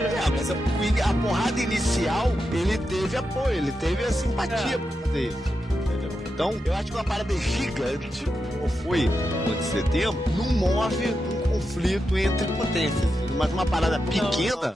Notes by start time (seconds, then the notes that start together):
Already playing: G#1 G#3 C4 D#4 F4 G#4 C5 D#5 F5 G#5 D#6
0.11 D#4 A#4, ride
0.26 D#2 D#3 C4 D#4 G#4 D#5 D#6, kick, ride
0.51 C4 D#4 G#4, ride
0.66 A#1, kick, snare, ride
0.90 C2 G4, kick, snare, ride
1.05 A#1 A#2 A#3 D#4 F4 G4 A#4 G5 D#6, kick, ride
1.30 A#3 D#4 F#4, ride
1.35 G4
1.45 C2 A#3 D#4 G4, snare, ride
1.71 ride
1.85 A#1 A#2 G#3 A#3 F4 A#4 D5 F5 D6, kick, ride
2.10 ride
2.25 E2, kick, snare
2.38 snare
2.52 floor tom
2.64 D#2 D#3 F#3 D4 D#4 A#4 D5 G5 D6, kick, closed hi-hat
2.70 G3
2.90 D2, closed hi-hat
3.05 A#1 A#3 D4 G4, cross-stick, closed hi-hat
3.31 closed hi-hat
3.45 C2, kick, closed hi-hat
3.70 closed hi-hat
3.85 C#2 G4 C5, kick, cross-stick, closed hi-hat
4.09 G3 D4 D#4 A#4, kick, cross-stick, closed hi-hat
4.25 C2 C3 G3 C4 E4 G4 A#4 E5 C6, kick, closed hi-hat
4.50 D2, closed hi-hat
4.65 E2, cross-stick, closed hi-hat
4.90 A#4, closed hi-hat
5.05 D2 E4 G4 A#4, kick, closed hi-hat
5.30 C2, closed hi-hat
5.46 A#1, kick, cross-stick, closed hi-hat
5.70 G3 C4 E4 G4, kick, cross-stick, closed hi-hat
5.86 C2 C3 G3 D#4 F4 G#4 C5 D#5 F5, kick, closed hi-hat
5.90 G#3
6.10 closed hi-hat
6.26 C2, cross-stick, closed hi-hat
6.50 D2, closed hi-hat
6.66 D2, kick, closed hi-hat
6.90 C2 G#4 F5, closed hi-hat
7.06 B1 G4 D#5, kick, cross-stick, closed hi-hat
7.30 D#4 C5, kick, closed hi-hat
7.45 A#1 A#2 G#3 D4 F4 A#4 D5 A#5, kick, closed hi-hat
7.71 G#1, closed hi-hat
7.86 C2, cross-stick, closed hi-hat
8.11 closed hi-hat
8.26 B1 B2 A3 D#4 F#4 A4 B4 D#5 F#5 B5, kick, closed hi-hat
8.51 C#2, closed hi-hat
8.66 D#2, kick, snare
8.91 C#2 A3 D#4 F#4 B4, mid tom
8.98 floor tom
9.06 E2 E3 G#3 B3 D#4 E4 G#4 B4 D#5, kick, crash
9.30 G#3 B3 E4 G#4 B4 C#5 E5, ride
9.46 D#2, snare, ride
9.71 B1 C#5, ride
9.86 D#2 D#4 G#4 B4, kick, ride
9.99 snare
10.11 D#4 G#4 B4, ride
10.26 D2, kick, snare, ride
10.50 kick, ride
10.65 C#2 C#3 G#3 B3 C#4 F4 G#4 B4 C#5, kick, ride
10.90 G#3 B3 C#4 F4 B4 C#5, ride
11.05 D#2 F4 G#4 B4, snare, ride
11.31 ride
11.45 C#2, kick, ride
11.58 snare
11.70 ride
11.84 B1, kick, snare, ride
12.08 kick, ride
12.23 C#2 C#3 A3 C#4 E4 F#4 A4 C#5 D#5, kick, ride
12.47 A3 C#4 E4 F#4 A4 E5, ride
12.63 A1, snare, ride
12.88 C#5, ride
13.03 B1 E4 F#4 B4, kick, ride
13.28 C#2, ride
13.43 C2, kick, snare, ride
13.67 kick, ride
13.82 B1 B2 A3 B3 D#4 F#4 A4 B4, kick, ride
14.06 A3 B3 D#4 F#4 B4, ride
14.22 C#2 D#4 F#4 B4, snare, ride
14.48 ride